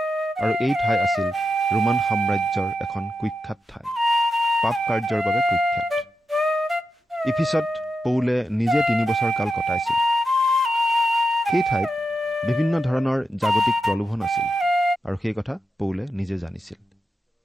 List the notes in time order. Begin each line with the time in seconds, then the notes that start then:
Already playing: D#5
0.36 F#5
0.40 F5
0.68 G5
0.75 F5
1.15 D#5
1.33 G5
3.85 C6
3.92 C6
3.96 A#5
4.32 A#5
4.71 G#5
4.75 G5
5.02 G5
5.10 F5
5.90 D5
6.30 D#5
6.69 F5
7.11 D#5
8.67 F#5
8.71 F5
9.07 G5
9.46 G5 G#5
9.86 A#5
10.26 C6
10.65 A#5
11.46 G5 G#5
11.84 D#5
11.88 D5
13.42 A#5 C6
13.83 A#5
14.21 G5
14.61 F5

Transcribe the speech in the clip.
আৰু এই ঠাই আছিল ৰোমান সাম্ৰাজ্যৰ এখন কুখ্যাত ঠাই। পাপ কাৰ্যৰ বাবে কুখ্যাত। ইফিচত পৌলে নিজে তিনিবছৰ কাল কটাইছিল। সেই ঠাইত বিভিন্ন ধৰণৰ জাগতিক প্ৰলোভন আছিল আৰু সেই কথা পৌলে নিজে জানিছিল।